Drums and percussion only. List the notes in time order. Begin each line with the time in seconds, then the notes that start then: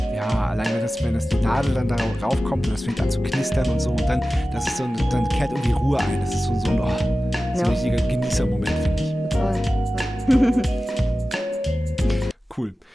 0.22 cross-stick
0.30 kick, closed hi-hat
0.65 cross-stick, closed hi-hat
0.97 closed hi-hat
1.31 kick, closed hi-hat
1.55 cross-stick
1.63 kick, closed hi-hat
1.98 cross-stick, closed hi-hat
2.31 kick, closed hi-hat
2.64 kick, closed hi-hat
2.89 cross-stick
2.97 kick, closed hi-hat
3.32 cross-stick, closed hi-hat
3.52 kick
3.65 closed hi-hat
3.98 kick, closed hi-hat
4.22 cross-stick
4.30 kick, closed hi-hat
4.65 cross-stick, closed hi-hat
4.98 kick, closed hi-hat
5.30 kick, closed hi-hat
5.56 cross-stick
5.64 kick, closed hi-hat
5.99 cross-stick, closed hi-hat
6.32 closed hi-hat
6.65 kick, closed hi-hat
6.89 cross-stick
6.98 kick, closed hi-hat
7.33 cross-stick, closed hi-hat
7.65 kick, closed hi-hat
7.98 kick, closed hi-hat
8.22 cross-stick
8.30 kick, closed hi-hat
8.66 cross-stick, closed hi-hat
8.85 kick
8.98 closed hi-hat
9.31 kick, closed hi-hat, shaker
9.53 cross-stick, shaker
9.64 kick, closed hi-hat, shaker
9.86 shaker
9.98 finger snap, cross-stick, closed hi-hat, shaker
10.19 shaker
10.31 kick, closed hi-hat, shaker
10.53 shaker
10.64 kick, closed hi-hat, shaker
10.87 cross-stick, shaker
10.97 kick, closed hi-hat
11.19 shaker
11.31 finger snap, cross-stick, closed hi-hat, shaker
11.53 shaker
11.64 closed hi-hat
11.86 shaker
11.98 kick, closed hi-hat, shaker
12.20 cross-stick, shaker